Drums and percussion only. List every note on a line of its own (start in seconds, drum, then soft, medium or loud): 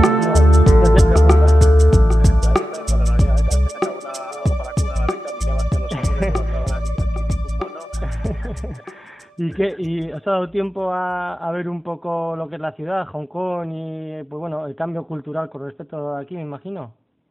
0.04 cross-stick loud
0.04 shaker soft
0.22 shaker soft
0.36 shaker medium
0.53 shaker soft
0.66 kick loud
0.66 shaker soft
0.85 shaker soft
0.98 kick loud
0.98 shaker medium
1.16 cross-stick soft
1.16 shaker soft
1.30 cross-stick medium
1.30 shaker soft
1.48 shaker soft
1.61 kick medium
1.61 shaker medium
1.80 shaker soft
1.93 kick loud
1.93 shaker soft
2.10 cross-stick soft
2.10 shaker soft
2.24 kick medium
2.24 shaker medium
2.43 shaker soft
2.56 cross-stick loud
2.56 shaker soft
2.74 shaker soft
2.88 shaker medium
3.06 shaker soft
3.19 kick loud
3.19 shaker soft
3.38 shaker soft
3.51 shaker medium
3.69 shaker soft
3.82 cross-stick medium
3.82 shaker soft
4.01 shaker soft
4.15 shaker medium
4.32 shaker soft
4.46 kick loud
4.46 shaker soft
4.64 shaker soft
4.77 kick loud
4.77 shaker medium
4.96 shaker soft
5.09 cross-stick medium
5.09 shaker soft
5.28 shaker soft
5.41 shaker medium
5.59 shaker soft
5.72 kick loud
5.72 shaker soft
5.91 shaker soft
6.03 kick loud
6.03 shaker medium
6.22 shaker soft
6.35 cross-stick medium
6.35 shaker soft
6.67 kick medium
6.67 shaker medium
6.85 shaker soft
6.98 kick loud
6.98 shaker soft
7.16 cross-stick soft
7.16 shaker soft
7.30 kick medium
7.30 shaker medium
7.49 shaker soft
7.62 cross-stick medium
7.80 shaker soft
7.94 shaker medium
8.12 shaker soft
8.24 kick loud
8.24 shaker soft
8.43 shaker soft
8.57 shaker medium
8.75 shaker soft
8.87 cross-stick medium
8.87 shaker soft
9.06 shaker soft
9.20 shaker medium
9.38 shaker soft
9.51 kick loud
9.51 shaker soft
9.70 shaker soft
9.82 kick medium
9.82 shaker medium
10.01 shaker soft
10.14 cross-stick medium
10.14 shaker soft
10.64 shaker soft
10.77 kick loud
10.77 shaker soft
10.96 shaker soft
11.09 kick loud
11.09 shaker medium
11.27 shaker soft
11.40 cross-stick medium
11.40 shaker soft
11.59 shaker soft
11.72 kick medium
11.90 shaker soft